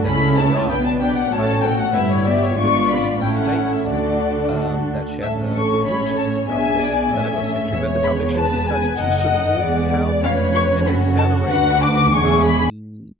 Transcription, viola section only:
\new Staff \with { instrumentName = "Viola section" } { \time 2/4 \key d \major \tempo 4 = 95 << { e'8 cis'8 d'8 b8 | cis'8 a8 e'8 g'8 | d'4 cis'4 | d'4. r8 |
\key a \major a'2 | gis'4 a'4 | gis'2 | a'4 gis'4 |
b'4 a'4 | b'4 gis'4 | } \\ { cis'8 a8 b8 d'8 | fis8 a8 g8 b8 | b4 a4 | a4. r8 |
cis'2 | d'4 cis'4 | b2 | dis'4 b4 |
cis'2 | d'2 | } >> }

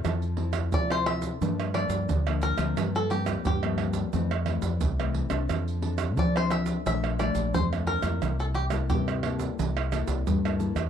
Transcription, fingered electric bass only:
\new Staff \with { instrumentName = "Fingered electric bass" } { \clef bass \time 4/4 \key f \major \tempo 4 = 88 f,4 f4 g,8. g,16 d,8. d,16 | g,4 g,4 f,8. f,16 c,8. c,16 | f,4 f4 bes,,8. bes,,16 f,8. f,16 | c,4 c4 c,8. c,16 g,8. e,16 | }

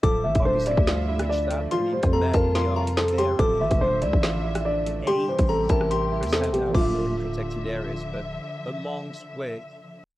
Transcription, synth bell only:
\new Staff \with { instrumentName = "Synth bell" } { \time 4/4 \key d \minor \tempo 4 = 143 d'''1 | c'''4 bes''8 a''8 c'''8 bes''4 c'''8 | d'''1 | c'''4 bes''8 a''8 c'''2 |
d'''2. r4 | r1 | }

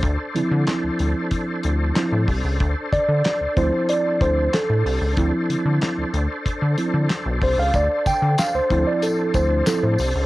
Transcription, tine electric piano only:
\new Staff \with { instrumentName = "Tine electric piano" } { \time 4/4 \key d \minor \tempo 4 = 93 << { r1 | r8 d''4 c''8 d''8 c''8 a'4 | r2. r8 c''16 f''16 | d''8 g''8 f''16 c''8 d''16 a'8 c''8 a'16 c''8. | } \\ { r8 <f c' e'>2~ <f c' e'>8 <f c' e'>8 r8 | r4. <f c' e'>4. r4 | <f c' e'>4. r4 <f c' e'>8 r4 | r4. <f c' e'>4. <f c' e'>8 r8 | } >> }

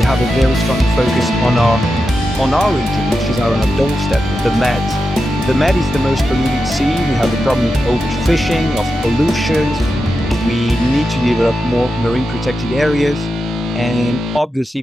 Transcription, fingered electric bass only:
\new Staff \with { instrumentName = "Fingered electric bass" } { \clef bass \time 4/4 \key g \lydian \tempo 4 = 116 a,,8 a,,8 a,,8 a,,8 e,8 a,,8 cis,8 e,8 | g,,8 g,,8 g,,8 g,,8 g,,8 g,,8 g,,8 g,,8 | g,,8 g,,8 g,,8 g,,8 g,,8 g,,8 g,,8 g,,8 | fis,,8 fis,,8 fis,,8 fis,,8 fis,,8 fis,,8 fis,,8 fis,,8 |
fis,,8 fis,,8 fis,,8 fis,,8 fis,,8 fis,,8 fis,,8 fis,,8 | a,,16 r8 a,,2.~ a,,16~ | a,,1 | }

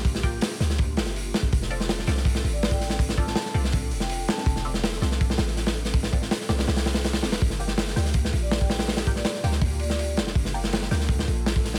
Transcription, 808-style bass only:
\new Staff \with { instrumentName = "808-style bass" } { \clef bass \time 4/4 \key g \minor \tempo 4 = 163 bes,,4 r8 d,4 g,,4 r8 | f,,4. c,4 a,,4.~ | a,,4 r8 c,4 f,,4 r8 | f,,4. c,4 a,,4.~ |
a,,4 r8 c,8 c,4. f,,8 | g,,4. d,4 bes,,4.~ | bes,,4 r8 d,8 d,4. f,,8 | g,,4. d,4 bes,,4. | }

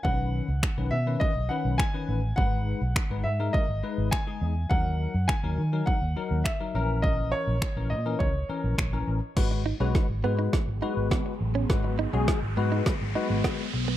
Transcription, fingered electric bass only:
\new Staff \with { instrumentName = "Fingered electric bass" } { \clef bass \time 4/4 \key gis \minor \tempo 4 = 103 b,,8. cis,16 r16 b,,16 b,8 r16 b,,16 r16 b,,16 r8 a,,8 | gis,,8. b,,16 r16 gis,,16 gis,8 r16 gis,,16 r16 gis,,16 r8 e,8 | dis,8. fis,16 r16 dis,16 dis8 r16 dis,16 r16 dis,16 r8 ais,,8~ | ais,,8. ais,,16 r16 ais,,16 ais,8 cis,8 r16 ais,,16 ais,,8 a,,16 r16 |
gis,,8. b,,16 r16 gis,,16 gis,8 r16 gis,,16 r16 gis,,16 r8 a,,8 | gis,,8. b,,16 r16 gis,,16 gis,8 r16 gis,,16 r16 gis,,16 r8 b,,8 | }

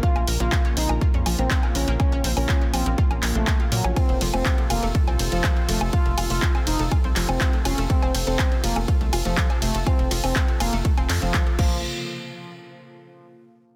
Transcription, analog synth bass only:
\new Staff \with { instrumentName = "Analog synth bass" } { \clef bass \time 4/4 \key f \phrygian \tempo 4 = 122 r16 bes,,16 bes,,16 bes,,16 r8 bes,,16 bes,,16 r16 f,16 bes,,16 bes,,16 r8 bes,,16 bes,,16 | r16 bes,,16 bes,,16 bes,,16 r8 bes,,16 bes,,16 r16 bes,,16 bes,,16 bes,,16 r8 bes,16 bes,,16 | r16 f,,16 f,,16 f,,16 r8 f,,16 f,,16 r16 c,16 f,,16 f,,16 r8 f,,16 f,,16 | r16 f,,16 f,,16 f,,16 r8 f,,16 f,,16 r16 c,16 f,,16 f,,16 r8 f,,16 f,,16 |
r16 f,,16 f,,16 f,,16 r8 f,,16 f,,16 r16 c,16 f,,16 f,,16 r8 f,,16 f,,16 | r16 f,,16 f,,16 f,,16 r8 f,,16 f,,16 r16 f,,16 f,16 f,,16 r8 bes,,8 | r1 | }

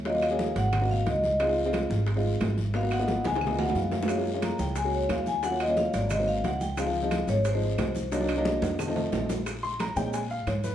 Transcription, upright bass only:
\new Staff \with { instrumentName = "Upright bass" } { \clef bass \time 4/4 \key des \major \tempo 4 = 179 ees,4. aes,,4. des,4~ | des,4. aes,,4. aes,,4~ | aes,,4. des,4. ges,4~ | ges,4. des,4. ees,4~ |
ees,4. aes,,4. des,4~ | des,4. aes,,4. c,4~ | c,4. f,4. bes,,4~ | bes,,4. bes,4. aes,4 | }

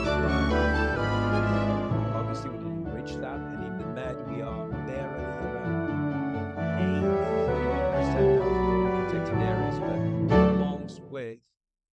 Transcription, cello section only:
\new Staff \with { instrumentName = "Cello section" } { \clef bass \time 2/4 \key d \major \tempo 4 = 130 d,2 | gis,2 | a,4. e8 | d4. fis8 |
e8 d8 cis8 e8 | d4. fis8 | e8 d8 cis8 r8 | e8 fis8 g8 a8 |
b8 cis'8 cis'8 g8 | fis4. e8 | fis8 d8 e4 | fis8 r4. | }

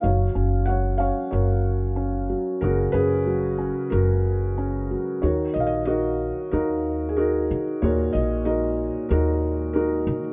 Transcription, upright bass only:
\new Staff \with { instrumentName = "Upright bass" } { \clef bass \time 4/4 \key ees \minor \tempo 4 = 93 ges,,8 ges,,4. ges,,2 | ges,,8 ges,,4. ges,,2 | ees,8 bes,,4. ees,4. ees16 r16 | ees,8 bes,,4. ees,4. ees16 r16 | }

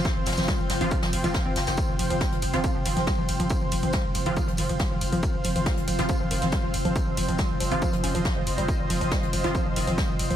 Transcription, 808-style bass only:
\new Staff \with { instrumentName = "808-style bass" } { \clef bass \time 4/4 \key c \phrygian \tempo 4 = 139 r16 f,,16 f,,16 f,,16 r16 f,,16 f,,16 f,,16 r16 f,,16 f,,16 f,,16 r16 f,,16 f,,16 f,,16 | r16 f,,16 f,,16 f,,16 r16 f,,16 f,,16 f,,16 r16 f,,16 f,,16 f,,16 r16 f,,16 f,,16 f,,16 | r16 f,,16 f,,16 f,,16 r16 f,,16 f,,16 f,,16 r16 f,,16 f,,16 f,,16 r16 f,,16 f,,16 f,,16 | r16 f,,16 f,,16 f,,16 r16 f,,16 f,,16 f,,16 r16 f,,16 f,,16 f,,16 r16 f,,16 f,,16 f,,16 |
r16 f,,16 f,,16 f,,16 r16 f,,16 f,,16 f,,16 r16 f,,16 f,,16 f,,16 r16 f,,16 f,,16 f,,16 | r16 f,,16 f,,16 f,,16 r16 f,,16 f,,16 f,,16 r16 f,,16 f,,16 f,,16 r16 f,,16 f,,16 f,,16 | }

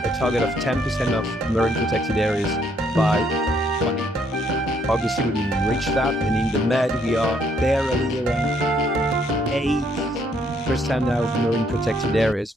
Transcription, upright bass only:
\new Staff \with { instrumentName = "Upright bass" } { \clef bass \time 4/4 \key g \minor \tempo 4 = 175 g,,2 g,,4 bes,,4 | ees,2 ees,4 g,4 | ees,2 ees,4 g,4 | c,2 c,4 ees,4 |
g,,2 g,,4 bes,,4 | ees,2 ees,4 g,4 | d,2 d,4 a,,4 | g,,2 g,,4 d,4 |
g,,2 g,,4 d,4 | }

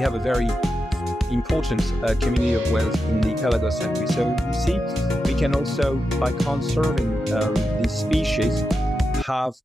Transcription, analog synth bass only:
\new Staff \with { instrumentName = "Analog synth bass" } { \clef bass \time 4/4 \key ees \dorian \tempo 4 = 104 f,,8 f,,8 f,,8 f,8 f,,8 ges,,8 f,,8 f,,8 | ees,8 ees,8 ees,8 ees8 ees,8 f,8 ees,8 bes,,8~ | bes,,8 bes,,8 bes,,8 bes,8 bes,,8 des,8 bes,,8 bes,,8 | aes,,8 aes,,8 aes,,8 aes,8 aes,,8 bes,,8 aes,,8 aes,,8 | }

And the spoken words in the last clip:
have a very important uh, community of whales in the Pelagos Sanctuary. So you see, we can also, by conserving um, these species, have